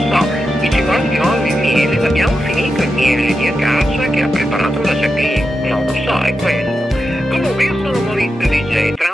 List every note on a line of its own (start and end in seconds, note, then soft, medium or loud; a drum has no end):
0.00 0.17 D2 medium
0.00 0.71 D3 medium
0.00 0.72 D3 medium
0.00 0.20 G3 medium
0.00 0.22 A#3 medium
0.00 0.22 D4 medium
0.00 2.25 D4 medium
0.00 0.22 G4 medium
0.00 2.25 G4 medium
0.00 2.25 A#4 medium
0.00 0.20 F5 medium
0.21 0.42 D2 medium
0.21 0.47 G3 medium
0.21 0.47 A#3 medium
0.21 0.46 D4 medium
0.21 0.45 G4 medium
0.21 0.48 D#5 medium
0.21 snare medium
0.21 ride medium
0.46 0.68 D2 medium
0.46 0.73 A#3 soft
0.46 0.72 D4 soft
0.46 0.72 G4 soft
0.46 0.72 D5 medium
0.59 shaker soft
0.72 0.93 D2 loud
0.72 1.24 D3 medium
0.72 1.23 G3 medium
0.72 1.23 A#3 medium
0.72 1.23 D4 medium
0.72 1.24 G4 medium
0.72 1.72 C5 medium
0.72 kick loud
0.72 ride medium
0.72 shaker loud
0.86 shaker soft
0.98 1.19 D2 medium
0.98 1.24 A#3 medium
0.98 1.25 D4 medium
0.98 1.25 G4 medium
0.98 shaker soft
1.24 1.45 D2 medium
1.24 2.26 D3 medium
1.24 1.50 G3 medium
1.24 1.50 A#3 medium
1.24 1.50 D4 medium
1.24 1.50 G4 medium
1.24 snare medium
1.24 ride medium
1.37 shaker soft
1.50 1.71 D2 medium
1.50 1.74 A#3 soft
1.50 1.74 D4 soft
1.50 1.75 G4 medium
1.50 shaker medium
1.75 1.96 D2 medium
1.75 2.01 G3 medium
1.75 2.02 A#3 medium
1.75 2.02 D4 medium
1.75 2.00 G4 medium
1.75 2.12 A#4 medium
1.75 snare medium
1.75 shaker soft
1.93 mid tom medium
2.00 2.22 D2 medium
2.00 2.28 A#3 soft
2.00 2.28 D4 soft
2.00 2.28 G4 soft
2.00 shaker soft
2.10 floor tom loud
2.27 2.47 D2 medium
2.27 3.79 D3 medium
2.27 2.80 G3 medium
2.27 2.80 A#3 loud
2.27 5.34 D4 medium
2.27 2.82 D4 medium
2.27 2.82 G4 medium
2.27 5.35 G4 medium
2.27 5.34 A#4 medium
2.27 kick loud
2.27 ride medium
2.53 2.73 D2 medium
2.53 ride medium
2.79 2.99 D2 medium
2.79 3.83 D3 medium
2.79 3.05 G3 medium
2.79 3.06 A#3 medium
2.79 3.05 D4 medium
2.79 3.04 G4 medium
2.79 snare medium
2.79 ride medium
3.04 3.24 D2 medium
3.04 3.29 A#3 soft
3.04 3.31 D4 soft
3.04 3.31 G4 medium
3.29 3.50 D2 medium
3.29 3.56 G3 medium
3.29 3.56 A#3 medium
3.29 3.55 D4 medium
3.29 3.55 G4 medium
3.29 snare medium
3.29 ride medium
3.55 3.76 D2 medium
3.55 3.79 A#3 soft
3.55 3.80 D4 soft
3.55 3.80 G4 medium
3.79 4.01 D2 loud
3.79 4.32 D3 medium
3.79 4.33 G3 medium
3.79 4.33 A#3 medium
3.79 4.33 D4 medium
3.79 4.33 G4 medium
3.79 kick loud
3.79 ride medium
3.84 4.34 D3 medium
4.07 4.27 D2 medium
4.33 4.54 D2 medium
4.33 5.38 D3 medium
4.33 4.83 G3 medium
4.33 4.85 A#3 medium
4.33 4.84 D4 medium
4.33 4.86 G4 medium
4.33 snare medium
4.33 ride medium
4.60 4.80 D2 medium
4.60 5.13 D4 medium
4.84 5.25 D2 medium
4.84 5.37 G3 medium
4.84 5.37 A#3 medium
4.84 5.37 D4 medium
4.84 5.38 G4 medium
4.84 5.21 D5 medium
4.84 snare medium
4.84 ride medium
5.14 5.38 D4 medium
5.24 6.10 D#5 loud
5.36 5.60 C2 medium
5.36 5.89 C3 medium
5.36 5.89 D#3 medium
5.36 5.87 G3 medium
5.36 5.87 C4 medium
5.36 5.90 G4 medium
5.36 kick loud
5.36 closed hi-hat medium
5.63 5.86 C2 medium
5.88 6.12 C2 medium
5.88 6.14 G3 medium
5.88 6.13 C4 medium
5.88 6.13 D4 medium
5.88 6.13 G4 medium
5.88 closed hi-hat medium
6.14 6.37 C2 medium
6.14 6.38 G3 soft
6.14 6.39 C4 soft
6.14 6.40 D4 soft
6.14 6.40 G4 soft
6.39 6.64 A#1 medium
6.39 6.89 G3 soft
6.39 6.90 C4 soft
6.39 6.90 D4 medium
6.39 6.90 G4 medium
6.39 cross-stick medium
6.39 closed hi-hat medium
6.43 6.95 D5 medium
6.67 6.90 A#2 medium
6.90 7.15 C2 medium
6.90 7.43 C3 medium
6.90 7.43 D#3 medium
6.90 7.42 G3 medium
6.90 7.42 C4 medium
6.90 7.43 D4 medium
6.90 7.43 G4 medium
6.90 7.46 C5 medium
6.90 kick loud
6.90 closed hi-hat medium
7.19 7.41 C2 medium
7.42 7.67 C2 medium
7.42 7.92 G3 medium
7.42 7.92 C4 medium
7.42 7.93 D4 medium
7.42 7.94 G4 medium
7.42 8.17 G4 medium
7.42 closed hi-hat soft
7.70 7.93 C2 medium
7.92 8.18 A#1 medium
7.92 8.19 G3 soft
7.92 8.19 C4 medium
7.92 8.19 D4 medium
7.92 8.18 G4 medium
7.92 snare medium
7.92 closed hi-hat medium
8.20 8.44 A#2 medium
8.20 8.43 G3 soft
8.20 8.44 C4 soft
8.20 8.43 D4 soft
8.20 8.46 G4 soft
8.44 8.69 G1 medium
8.44 8.96 G2 medium
8.44 8.96 D3 medium
8.44 8.94 G3 medium
8.44 8.95 A#3 medium
8.44 8.95 D4 medium
8.44 kick loud
8.44 closed hi-hat medium
8.50 8.96 A#4 medium
8.72 8.96 G1 medium